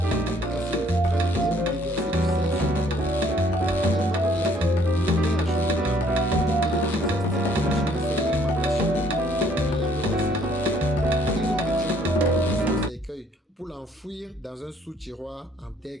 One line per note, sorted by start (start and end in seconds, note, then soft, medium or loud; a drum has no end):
0.00 0.30 A3 medium
0.00 0.30 D4 medium
0.00 0.31 D#4 medium
0.00 0.10 G5 medium
0.04 0.31 G4 medium
0.11 0.83 A#1 medium
0.11 0.40 D#5 medium
0.11 high bongo soft
0.11 low bongo medium
0.11 high conga medium
0.11 high timbale medium
0.11 low timbale medium
0.11 short guiro medium
0.26 high bongo soft
0.26 high conga medium
0.26 high timbale medium
0.26 short guiro medium
0.41 0.53 A3 medium
0.41 0.53 C4 medium
0.41 0.53 D4 medium
0.41 0.54 F4 medium
0.41 0.72 D5 medium
0.41 high bongo medium
0.41 high timbale medium
0.41 long guiro medium
0.56 0.95 A3 medium
0.56 0.95 C4 medium
0.56 0.96 D4 medium
0.56 0.96 F4 medium
0.56 high bongo soft
0.56 high conga soft
0.73 0.81 A#4 medium
0.73 high bongo medium
0.73 high conga soft
0.73 high timbale medium
0.73 low timbale soft
0.73 short guiro medium
0.88 1.32 F2 medium
0.88 1.18 F5 medium
0.88 high conga soft
0.88 high timbale medium
0.88 short guiro medium
1.04 high bongo medium
1.04 high conga soft
1.04 long guiro medium
1.11 1.28 A3 medium
1.11 1.28 C4 medium
1.11 1.29 D4 medium
1.11 1.29 F4 medium
1.20 high conga soft
1.20 high timbale medium
1.34 2.07 A1 medium
1.34 1.51 A3 medium
1.34 1.51 C4 medium
1.34 1.52 D4 medium
1.34 1.52 F4 medium
1.34 1.52 F5 medium
1.34 high bongo soft
1.34 low bongo medium
1.34 high conga medium
1.34 high timbale medium
1.34 low timbale medium
1.34 short guiro medium
1.51 1.59 C5 medium
1.51 high bongo soft
1.51 high conga medium
1.51 short guiro medium
1.57 1.66 A3 medium
1.57 1.66 C4 medium
1.57 1.66 D4 medium
1.57 1.67 F4 medium
1.66 2.56 C#5 medium
1.66 high bongo medium
1.66 high timbale medium
1.66 long guiro medium
1.82 high bongo soft
1.82 high conga soft
1.97 2.08 G3 medium
1.97 2.08 B3 medium
1.97 2.09 C#4 medium
1.97 2.09 F#4 medium
1.97 high bongo medium
1.97 high conga medium
1.97 high timbale medium
1.97 low timbale medium
1.97 short guiro medium
2.12 2.56 E2 medium
2.12 2.40 G3 medium
2.12 2.40 B3 medium
2.12 2.40 C#4 medium
2.12 2.41 F#4 medium
2.12 2.28 A5 medium
2.12 high timbale medium
2.12 short guiro medium
2.29 2.43 F#5 medium
2.29 high bongo medium
2.29 high conga soft
2.29 long guiro medium
2.44 2.59 F#5 medium
2.44 high conga soft
2.44 high timbale medium
2.51 2.79 G3 medium
2.51 2.79 B3 medium
2.51 2.79 C#4 medium
2.51 2.80 F#4 medium
2.59 3.32 D2 medium
2.59 2.74 E5 medium
2.59 high bongo soft
2.59 low bongo medium
2.59 high conga medium
2.59 low timbale medium
2.59 short guiro medium
2.75 2.90 D5 medium
2.75 high bongo soft
2.75 high conga medium
2.75 low timbale medium
2.75 short guiro medium
2.91 high bongo medium
2.91 high conga soft
2.91 high timbale medium
2.91 long guiro medium
2.97 3.20 A3 medium
2.97 3.20 C#4 medium
2.97 3.20 E4 medium
2.97 3.21 F#4 medium
3.06 3.22 D5 medium
3.06 high bongo soft
3.06 high conga soft
3.22 3.54 E5 medium
3.22 high bongo medium
3.22 high conga medium
3.22 high timbale medium
3.22 low timbale medium
3.22 short guiro medium
3.29 3.51 A3 medium
3.29 3.51 C#4 medium
3.29 3.51 E4 medium
3.29 3.52 F#4 medium
3.37 3.80 F#2 medium
3.37 high conga soft
3.37 high timbale medium
3.37 short guiro medium
3.52 3.68 F#5 loud
3.52 high bongo medium
3.52 high conga soft
3.52 long guiro medium
3.60 3.82 A3 medium
3.60 3.82 C#4 medium
3.60 3.83 E4 medium
3.60 3.83 F#4 medium
3.67 3.96 D5 medium
3.67 high conga soft
3.67 high timbale medium
3.83 4.56 F#2 medium
3.83 high bongo soft
3.83 low bongo medium
3.83 high conga medium
3.83 high timbale medium
3.83 low timbale medium
3.83 short guiro medium
3.91 4.13 A3 medium
3.91 4.13 C#4 medium
3.91 4.14 E4 medium
3.91 4.14 F#4 medium
3.99 4.13 F#5 medium
3.99 high bongo soft
3.99 high conga medium
3.99 short guiro medium
4.13 4.46 E5 medium
4.13 high bongo medium
4.13 high conga soft
4.13 high timbale medium
4.13 long guiro medium
4.22 4.44 A3 medium
4.22 4.44 C4 medium
4.22 4.44 E4 medium
4.22 4.45 G#4 medium
4.30 high bongo soft
4.30 high conga soft
4.45 4.61 D5 medium
4.45 high bongo medium
4.45 high conga medium
4.45 high timbale medium
4.45 low timbale medium
4.45 short guiro medium
4.53 4.75 A3 medium
4.53 4.75 C4 medium
4.53 4.76 E4 medium
4.53 4.76 G#4 medium
4.61 5.04 F2 medium
4.61 4.91 C5 medium
4.61 high conga soft
4.61 high timbale medium
4.61 short guiro medium
4.77 high bongo medium
4.77 high conga soft
4.77 long guiro medium
4.84 5.06 A3 medium
4.84 5.06 C4 medium
4.84 5.07 D#4 medium
4.84 5.07 G4 medium
4.92 high conga soft
5.07 5.80 E2 medium
5.07 high bongo soft
5.07 low bongo medium
5.07 high conga medium
5.07 high timbale medium
5.07 low timbale medium
5.07 short guiro medium
5.16 5.37 A3 medium
5.16 5.37 C4 medium
5.16 5.38 D#4 medium
5.16 5.38 G4 medium
5.23 high bongo soft
5.23 high conga medium
5.23 high timbale medium
5.23 short guiro medium
5.38 high bongo medium
5.38 high conga soft
5.38 high timbale medium
5.38 long guiro medium
5.46 5.68 G3 medium
5.46 5.68 B3 medium
5.46 5.68 D4 medium
5.46 5.69 F#4 medium
5.54 6.02 D5 medium
5.54 high bongo soft
5.54 high conga soft
5.70 high bongo medium
5.70 high conga medium
5.70 high timbale medium
5.70 low timbale medium
5.70 short guiro medium
5.76 5.98 G3 medium
5.76 5.99 B3 medium
5.76 5.99 D4 medium
5.76 5.99 F#4 medium
5.85 6.28 B1 loud
5.85 high conga soft
5.85 high timbale medium
5.85 short guiro medium
6.01 6.16 E5 medium
6.01 high bongo medium
6.01 high conga soft
6.01 long guiro medium
6.07 6.30 G3 medium
6.07 6.30 B3 medium
6.07 6.30 D4 medium
6.07 6.30 F#4 medium
6.16 6.49 F#5 loud
6.16 high conga soft
6.16 high timbale medium
6.31 7.03 D#2 medium
6.31 high bongo soft
6.31 low bongo medium
6.31 high conga medium
6.31 high timbale medium
6.31 low timbale medium
6.31 short guiro medium
6.39 6.61 G3 medium
6.39 6.61 B3 medium
6.39 6.61 D4 medium
6.39 6.62 F#4 medium
6.47 6.77 F5 medium
6.47 high bongo soft
6.47 high conga medium
6.47 short guiro medium
6.62 high bongo medium
6.62 high conga soft
6.62 high timbale medium
6.62 long guiro medium
6.70 6.92 G3 medium
6.70 6.92 A#3 medium
6.70 6.92 C#4 medium
6.70 6.93 F4 medium
6.70 high bongo medium
6.79 high conga soft
6.83 high bongo loud
6.93 high bongo medium
6.93 high conga medium
6.93 high timbale medium
6.93 low timbale medium
6.93 short guiro medium
7.00 7.23 G3 medium
7.00 7.23 A#3 medium
7.00 7.23 C#4 medium
7.00 7.23 F4 loud
7.00 high bongo medium
7.09 7.52 G2 loud
7.09 high timbale medium
7.09 short guiro medium
7.24 low bongo medium
7.24 high conga soft
7.24 long guiro medium
7.31 7.53 G3 medium
7.31 7.54 A#3 medium
7.31 7.54 C#4 medium
7.31 7.55 F4 medium
7.31 low bongo medium
7.41 high conga soft
7.45 low bongo medium
7.55 8.27 D2 medium
7.55 high conga medium
7.55 high timbale medium
7.55 low timbale medium
7.55 short guiro medium
7.62 7.85 G3 medium
7.62 7.85 A#3 medium
7.62 7.85 C#4 medium
7.62 7.85 F4 medium
7.62 low bongo medium
7.71 high conga medium
7.71 high timbale medium
7.71 short guiro medium
7.77 low bongo medium
7.86 high bongo medium
7.86 high conga soft
7.86 high timbale medium
7.86 long guiro medium
7.93 8.15 A3 medium
7.93 8.16 B3 medium
7.93 8.16 E4 medium
7.93 8.16 F#4 medium
8.01 8.17 D5 medium
8.01 high bongo soft
8.01 high conga soft
8.17 8.46 E5 medium
8.17 high bongo medium
8.17 high conga medium
8.17 high timbale medium
8.17 low timbale medium
8.17 short guiro medium
8.24 8.47 A3 medium
8.24 8.47 B3 medium
8.24 8.47 E4 medium
8.24 8.48 A4 medium
8.32 8.76 D2 medium
8.32 high conga soft
8.32 high timbale medium
8.32 short guiro medium
8.48 8.64 F#5 medium
8.48 high bongo medium
8.48 high conga soft
8.48 long guiro medium
8.55 8.78 A3 medium
8.55 8.78 B3 medium
8.55 8.78 E4 medium
8.55 8.78 F#4 medium
8.63 8.93 D5 medium
8.63 high conga soft
8.63 high timbale loud
8.79 9.51 A1 medium
8.79 high bongo soft
8.79 low bongo medium
8.79 high conga medium
8.79 high timbale medium
8.79 low timbale medium
8.79 short guiro medium
8.86 9.09 A3 medium
8.86 9.09 B3 medium
8.86 9.09 E4 medium
8.86 9.09 F#4 medium
8.95 9.11 F#5 medium
8.95 high bongo soft
8.95 high conga medium
8.95 short guiro medium
9.11 9.43 E5 medium
9.11 high bongo medium
9.11 high timbale medium
9.11 long guiro medium
9.17 9.40 B3 medium
9.17 9.40 C4 medium
9.17 9.40 E4 medium
9.17 9.41 G4 medium
9.26 high bongo soft
9.26 high conga soft
9.41 9.58 D5 medium
9.41 high bongo medium
9.41 high conga medium
9.41 high timbale medium
9.41 low timbale medium
9.41 short guiro medium
9.48 9.70 B3 medium
9.48 9.71 C4 medium
9.48 9.71 E4 medium
9.48 9.71 G4 medium
9.57 10.00 D2 medium
9.57 9.87 C5 medium
9.57 high conga soft
9.57 high timbale medium
9.57 short guiro medium
9.72 high bongo medium
9.72 high conga soft
9.72 long guiro medium
9.79 10.02 A3 medium
9.79 10.02 C4 medium
9.79 10.02 E4 medium
9.79 10.03 F#4 medium
9.88 high conga soft
10.03 10.76 G1 medium
10.03 high bongo soft
10.03 low bongo medium
10.03 high conga medium
10.03 high timbale medium
10.03 low timbale medium
10.03 short guiro medium
10.11 10.33 A3 medium
10.11 10.33 C4 medium
10.11 10.33 E4 medium
10.11 10.34 F#4 loud
10.19 high bongo soft
10.19 high conga medium
10.19 high timbale medium
10.19 short guiro medium
10.35 high bongo medium
10.35 high conga soft
10.35 high timbale medium
10.35 long guiro medium
10.41 10.63 A3 medium
10.41 10.64 B3 medium
10.41 10.64 C#4 medium
10.41 10.64 F#4 medium
10.50 10.94 D5 medium
10.50 high bongo soft
10.50 high conga soft
10.66 high bongo medium
10.66 high conga medium
10.66 high timbale medium
10.66 low timbale medium
10.66 short guiro medium
10.72 10.94 A3 medium
10.72 10.95 B3 medium
10.72 10.95 C#4 medium
10.72 10.95 F#4 medium
10.81 11.24 D2 loud
10.81 high timbale medium
10.81 short guiro medium
10.97 11.26 E5 medium
10.97 high bongo medium
10.97 high conga soft
10.97 long guiro medium
11.02 11.25 A3 medium
11.02 11.26 B3 medium
11.02 11.26 C#4 medium
11.02 11.26 F#4 medium
11.12 high conga soft
11.12 high timbale medium
11.27 11.99 A1 medium
11.27 high bongo soft
11.27 low bongo medium
11.27 high conga medium
11.27 high timbale medium
11.27 low timbale medium
11.27 short guiro medium
11.34 11.56 A3 medium
11.34 11.57 B3 medium
11.34 11.57 C#4 medium
11.34 11.57 F#4 medium
11.43 11.51 F#5 medium
11.43 high bongo soft
11.43 high conga medium
11.43 short guiro medium
11.58 11.88 E5 medium
11.58 high bongo medium
11.58 high conga soft
11.58 high timbale medium
11.58 long guiro medium
11.65 11.87 G3 medium
11.65 11.88 B3 medium
11.65 11.88 C#4 medium
11.65 11.88 E4 medium
11.74 high bongo soft
11.74 high conga soft
11.90 high bongo medium
11.90 high conga medium
11.90 high timbale medium
11.90 low timbale medium
11.90 short guiro medium
11.96 12.19 G3 medium
11.96 12.19 B3 medium
11.96 12.19 C#4 medium
11.96 12.20 E4 medium
12.05 12.48 F1 medium
12.05 12.63 D#5 medium
12.05 high bongo medium
12.05 high conga soft
12.05 high timbale medium
12.05 short guiro medium
12.16 high bongo medium
12.21 high conga soft
12.21 high timbale medium
12.21 long guiro medium
12.26 12.50 G3 medium
12.26 12.50 A3 medium
12.26 12.50 C4 medium
12.26 12.51 D#4 medium
12.26 low bongo medium
12.36 high bongo medium
12.36 high conga soft
12.47 low bongo medium
12.52 12.91 A#1 medium
12.52 high conga medium
12.52 short guiro medium
12.59 12.81 G3 medium
12.59 12.81 A3 medium
12.59 12.81 C4 medium
12.59 12.82 D#4 medium
12.67 low bongo medium
12.67 high conga medium
12.67 low timbale medium
12.67 short guiro medium
12.78 low bongo medium
12.82 12.91 C4 soft
12.82 12.91 D4 medium
12.82 12.91 A4 medium
12.82 high bongo medium
12.82 high conga soft
12.82 high timbale medium
12.82 long guiro medium